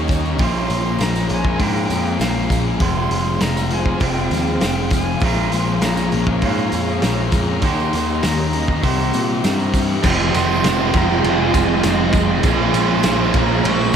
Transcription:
Already playing: D#2 D#3 A#3 C#4 G4 C#5 D#5 A#5
0.08 D#3 A#3 D#4, kick, open hi-hat, tambourine
0.25 tambourine
0.36 A#1 A#2 F3 G#3 G#4 F5 A#5, kick, open hi-hat
0.40 A#3 C#4 F4 C6
0.70 A#1, open hi-hat, tambourine
0.98 A#1 A#2 F3 A#3 F4, snare, open hi-hat, tambourine
1.03 A#5
1.15 tambourine
1.29 A#1 F3 A#3 C#4 G#5, open hi-hat
1.45 kick
1.58 G#2 A#2 F3 A#3 C#4 F4 G5, kick, open hi-hat
1.62 F4
1.76 tambourine
1.90 F2 G#3, open hi-hat, tambourine
2.06 tambourine
2.19 A#1 A#2 F3 A#3 C#4 F5, snare, open hi-hat, tambourine
2.49 A#1 F3 G#3 A#3, kick, open hi-hat, tambourine
2.78 F1 F2 C3 F3 G#3 C4 C5 C6, kick, open hi-hat
2.83 F4
3.11 F1, open hi-hat
3.40 F1 F2 C3 F3 F4 A#5, snare, open hi-hat, tambourine
3.57 tambourine
3.69 C3 F3 C4, open hi-hat
3.73 G#5
3.86 kick
4.00 F1 F2 C3 F3 G#3 C4 F4 G5, kick, open hi-hat
4.18 tambourine
4.31 D#2 G#3, open hi-hat, tambourine
4.47 tambourine
4.61 F1 F2 C3 F3 C4 G5, snare, open hi-hat, tambourine
4.90 C3 F3 G#3 G#5, kick, open hi-hat, tambourine
5.20 A#1 A#2 F3 G#3 A#3 C#4 C#5 A#5, kick, open hi-hat
5.26 F4
5.52 A#1 C6, open hi-hat, tambourine
5.81 A#1 A#2 F3 A#3 F4 A#5, snare, open hi-hat, tambourine
5.97 tambourine
6.12 A#1 F3 A#3 C#4, open hi-hat
6.27 kick
6.41 G#2 A#2 F3 A#3 C#4 F4 F5, kick, open hi-hat
6.45 F4
6.58 tambourine
6.72 F2 G#3, open hi-hat, tambourine
6.89 tambourine
7.02 A#1 A#2 F3 A#3 C#4, snare, open hi-hat, tambourine
7.31 F2 F3 G#3 A#3, kick, open hi-hat, tambourine
7.61 D#2 D#3 A#3 C#4 G4 C#5 D#5 C6, kick, open hi-hat, tambourine
7.65 D#4 G4
7.80 tambourine
7.93 D#2, open hi-hat, tambourine
8.10 tambourine
8.22 D#2 D#3 A#3 D#4 G4 A#5, snare, open hi-hat, tambourine
8.53 A#3 C#4 D#4, open hi-hat
8.68 kick
8.81 C2 C3 E3 G3 A#3 E4 G4 C5 E5 C6, kick, open hi-hat, tambourine
8.85 G3 C4 G4
9.13 A#2 A#3, open hi-hat, tambourine
9.43 G2 C3 G3 C4, snare, open hi-hat, tambourine
9.60 tambourine
9.74 E3 G3 C4, kick, open hi-hat, tambourine
10.03 F1 F2 C3 D#3 F3 G#3 C4 F4 G#4 D#5 F5 C6, kick, crash, tambourine
10.07 F3
10.34 F1 D#3 C6, ride, tambourine
10.64 F1 F2 C3 F3 C4, snare, ride, tambourine
10.93 F1 C3 F3 F4 A#5, kick, snare, ride, tambourine
10.98 F2
11.22 F1 F3 G#3 C4 F4 G#5, ride
11.54 F1 D#3, kick, ride, tambourine
11.83 F1 F2 C3 F3 G#3, snare, ride, tambourine
11.88 D#5
12.12 F1 C3 F3 C4, kick, ride, tambourine
12.42 A#1 A#2 F3 G#3 A#3 C#4 C#5 F5 A#5, kick, ride, tambourine
12.46 F4
12.74 A#1 G#3 C6, ride, tambourine
13.03 A#1 A#2 F3 A#3 C#4, snare, ride, tambourine
13.33 A#1 A#2 F3 A#3 F4, kick, ride
13.38 A#5
13.62 A#1 A#2 F3 G#3 A#3 C#4 F4, ride
13.68 C#6

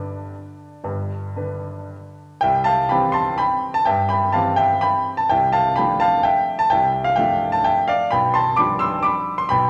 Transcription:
Already playing: G1 G2 D3 D4 B4 D5
0.84 G1 G2
1.36 D3 D4 B4
2.41 C2 E5 G5
2.64 F5 A5
2.89 E3 C4 G4 G5 B5
3.12 A5 C6
3.38 G5 B5
3.74 A5
3.85 G2 E5 G5
4.09 G5 B5
4.32 E3 C4 G4 F5 A5
4.56 E5 G5
4.81 G5 B5
5.17 A5
5.29 C2 E5 G5
5.52 F5 A5
5.76 F3 A3 D4 G5 B5
6.00 F5 A5
6.23 E5 G5
6.59 A5
6.70 C2 E5 G5
7.04 F5
7.16 F3 A3 D4 E5 G5
7.52 A5
7.64 E5 G5
7.88 D5 F5
8.11 B1 G5 B5
8.34 A5 C6
8.56 F3 G3 D4 B5 D6
8.79 C6 E6
9.03 B5 D6
9.38 C6
9.49 B1 G5 B5

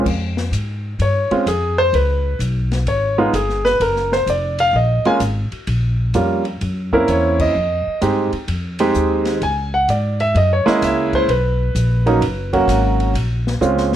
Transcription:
0.06 F2, kick, crash
0.37 snare
0.51 G#2, hi-hat pedal, ride
0.99 G2 C#5, ride
1.31 G#3 C4 C#4 F4, muted upright bass stroke, ride
1.46 F2 G#4, hi-hat pedal, ride
1.78 C5
1.93 C#2 B4, ride
2.39 B1, hi-hat pedal, ride
2.71 snare, ride
2.86 G#1 C#5, ride
3.18 G#3 B3 D#4 F4
3.33 G1 G#4, hi-hat pedal, ride
3.49 snare
3.65 B4, snare
3.80 F#1 A#4, ride
3.96 snare
4.12 C5, snare
4.26 F1 D5, hi-hat pedal, ride
4.58 F5, ride
4.73 A#1 D#5
5.05 G#3 A#3 C#4 F4 G#5, muted upright bass stroke, ride
5.20 G#1, hi-hat pedal, ride
5.52 muted upright bass stroke, ride
5.67 A#1, ride
6.14 F2 G3 A#3 C#4 F4, hi-hat pedal, ride
6.45 ride
6.61 F#2, ride
6.93 A#3 C4 C#4 E4 A#4, kick
7.08 E2 C#5, hi-hat pedal, ride
7.39 D#5, kick, crash
7.55 F2
7.87 muted upright bass stroke
8.01 G2 G#3 C4 D#4 G4, hi-hat pedal, ride
8.33 muted upright bass stroke, ride
8.48 F2, ride
8.79 G#3 C4 D#4 G4, ride
8.94 D#2, hi-hat pedal
9.25 snare, ride
9.42 C#2 G#5, ride
9.74 F#5
9.88 G#2 D5, hi-hat pedal, ride
10.20 E5, ride
10.35 F#2 D#5, ride
10.53 C#5
10.66 G#3 A#3 C#4 E4 D#5, muted upright bass stroke, snare
10.81 C#2 E5, snare, hi-hat pedal, ride
11.13 C5, kick, ride
11.28 B1 B4, ride
11.75 A#1, hi-hat pedal, ride
12.06 F#3 A#3 C#4 D#4, ride
12.21 F#1, ride
12.53 F#3 A#3 C#4 F#4, kick, ride
12.68 G#1, hi-hat pedal, ride
13.00 ride
13.14 A#1, ride
13.47 snare
13.61 C#2 G#3 C4 C#4 F4, hi-hat pedal
13.77 snare
13.92 snare

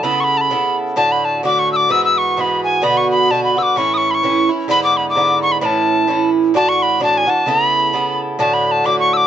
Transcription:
0.03 C#3 B3 E4 A4 B5
0.20 B5 C#6
0.37 A5 B5
0.50 C#3 B3 E4 A4
0.96 A2 D3 A3 F#4 A5
1.12 B5
1.25 A5
1.43 A2 D3 A3 F#4 D6
1.59 C#6
1.73 D6 E6
1.89 G#2 E3 B3 F#4 E6
2.05 E6
2.18 C#6
2.37 G#2 E3 B3 F#4 C#6
2.41 B5
2.64 G#5
2.82 B2 D3 B3 F#4 B5
2.97 C#6
3.11 B5
3.30 B2 D3 B3 F#4 A5
3.44 B5
3.57 D3 B3 F#4 E6
3.63 D6
3.76 A2 E3 C#4 E4 C#6
3.94 C#6 D#6
4.11 B5 C#6
4.23 A2 E3 C#4 E4
4.49 E3 C#4 E4
4.68 G#2 D3 B3 E4 B5
4.84 D6
4.97 B5
5.10 D6
5.15 G#2 D3 B3 E4
5.42 C#6
5.52 B5
5.61 A2 E3 C#4 E4 B5
5.65 A5
6.07 A2 E3 C#4 E4
6.54 A2 E3 D4 F#4 A5
6.69 C#6
6.82 B5
7.00 A2 E3 D4 F#4 A5
7.18 G#5
7.27 E3 D4 F#4 A5
7.46 C#3 B3 E4 A4 B5
7.93 C#3 B3 E4 A4
8.39 A2 D3 A3 F#4 A5
8.54 B5
8.67 B5
8.71 A5
8.84 A2 D3 A3 F#4 D6
9.00 C#6
9.13 D6 E6

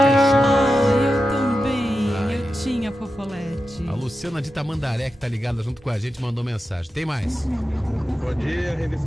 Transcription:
Already playing: C#2 G#2 C#3 C#4
0.30 C#2
0.81 G#2

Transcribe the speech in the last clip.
caixinhas. Ah, eu também. Ai. Eu tinha fofolete. A Luciana de Tamandaré, que tá ligada junto com a gente, mandou mensagem. Tem mais? Bom dia, Revista